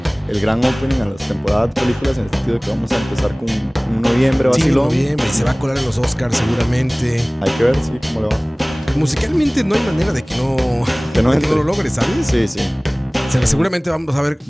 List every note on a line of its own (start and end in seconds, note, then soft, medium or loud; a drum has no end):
0.05 0.27 G1 medium
0.05 kick loud
0.05 closed hi-hat medium
0.34 0.55 G1 medium
0.34 closed hi-hat medium
0.62 1.05 G1 medium
0.62 snare loud
0.62 closed hi-hat medium
0.91 kick medium
0.91 closed hi-hat medium
1.19 1.41 D2 medium
1.19 closed hi-hat medium
1.48 1.69 F1 medium
1.48 kick medium
1.48 closed hi-hat medium
1.76 1.98 G1 medium
1.76 snare medium
1.76 closed hi-hat medium
2.04 2.26 G1 medium
2.04 kick medium
2.04 closed hi-hat medium
2.33 2.54 C2 medium
2.33 kick loud
2.33 closed hi-hat medium
2.62 2.83 C2 medium
2.62 closed hi-hat medium
2.90 3.33 C2 medium
2.90 snare loud
2.90 closed hi-hat medium
3.18 kick medium
3.18 closed hi-hat medium
3.47 3.69 C2 medium
3.47 closed hi-hat medium
3.75 3.97 C2 medium
3.75 kick medium
3.75 closed hi-hat medium
4.04 4.26 C2 medium
4.04 snare medium
4.04 closed hi-hat medium
4.19 snare soft
4.32 4.54 A2 medium
4.32 kick medium
4.32 closed hi-hat medium
4.61 4.82 C2 medium
4.61 kick loud
4.61 closed hi-hat medium
4.89 5.11 C2 medium
4.89 closed hi-hat medium
5.18 5.60 C2 medium
5.18 snare loud
5.18 closed hi-hat medium
5.47 kick medium
5.47 closed hi-hat soft
5.75 5.97 G1 medium
5.75 closed hi-hat medium
6.04 6.25 A1 medium
6.04 kick medium
6.04 closed hi-hat medium
6.32 6.54 E2 medium
6.32 snare medium
6.32 closed hi-hat medium
6.47 snare soft
6.60 6.82 D#2 medium
6.60 kick loud
6.60 closed hi-hat medium
6.89 7.10 D#2 medium
6.89 closed hi-hat medium
7.17 7.39 D#2 medium
7.17 closed hi-hat medium
7.46 7.88 D#2 medium
7.46 snare loud
7.46 closed hi-hat medium
7.74 kick medium
7.74 closed hi-hat soft
8.02 8.24 D#2 medium
8.02 closed hi-hat medium
8.31 8.52 D#2 medium
8.31 kick medium
8.31 closed hi-hat medium
8.59 8.81 D#2 medium
8.59 snare medium
8.59 closed hi-hat medium
8.88 9.09 C3 medium
8.88 kick medium
8.88 closed hi-hat medium
9.16 9.38 D#2 medium
9.16 kick loud
9.16 closed hi-hat medium
9.45 9.66 D#2 medium
9.45 closed hi-hat medium
9.73 10.16 D#2 medium
9.73 snare loud
9.73 closed hi-hat medium
10.02 kick medium
10.02 closed hi-hat medium
10.30 10.51 A#1 medium
10.30 closed hi-hat medium
10.58 10.79 C2 medium
10.58 kick medium
10.58 closed hi-hat medium
10.87 11.08 D#2 medium
10.87 snare medium
10.87 closed hi-hat medium
11.15 11.44 D#2 medium
11.15 kick medium
11.15 closed hi-hat medium
11.44 11.65 C2 medium
11.44 kick loud
11.44 closed hi-hat medium
11.72 11.94 C2 medium
11.72 closed hi-hat medium
12.00 12.43 C2 medium
12.00 snare loud
12.00 closed hi-hat medium
12.29 kick medium
12.29 closed hi-hat medium
12.57 12.79 C2 medium
12.57 closed hi-hat medium
12.85 13.07 C2 medium
12.85 kick medium
12.85 closed hi-hat medium
13.14 13.35 C2 medium
13.14 snare medium
13.14 closed hi-hat medium
13.29 snare soft
13.42 13.63 A2 medium
13.42 kick medium
13.42 closed hi-hat medium